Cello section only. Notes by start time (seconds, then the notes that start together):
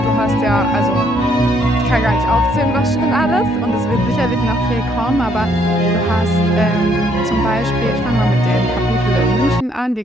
0.03 A2
0.25 A2
0.48 A2
0.70 A2
0.93 A2
1.16 B2
1.37 B2
1.61 B2
1.83 B2
2.06 B2
2.28 B2
2.52 G#2
2.74 G#2
2.97 G#2
3.20 G#2
3.43 G#2
3.67 G#2
3.90 B2
4.13 B2
4.36 B2
4.60 B2
4.83 B2
5.07 B2
5.30 G#4
6.67 F4
7.35 C#4
8.02 D#4
8.70 F#4
9.38 C#4